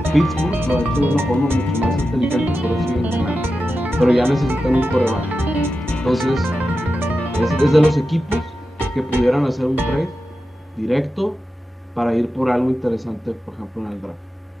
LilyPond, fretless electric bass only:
\new Staff \with { instrumentName = "Fretless electric bass" } { \clef bass \time 12/8 \key bes \major \tempo 4. = 123 ees,4. bes,,4 bes,,8 g,4. g,4 f,8 | bes,,8 r4 f,4. f,4. f,4. | ees,8 r4 bes,,4. g,4. d,4. | bes,,8 r4 f,4. f,4. f,4. |
ees,8 r4 ees,8 r4 g,,8 r8 g,,8 r4. | bes,,8 r1 r4. | }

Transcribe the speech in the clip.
Pittsburgh lo ha hecho de una forma mucho más inteligente y por eso siguen ganando. Pero ya necesitan un coreback. Entonces, es, es de los equipos que pudieran hacer un trade directo para ir por algo interesante, por ejemplo, en el draft.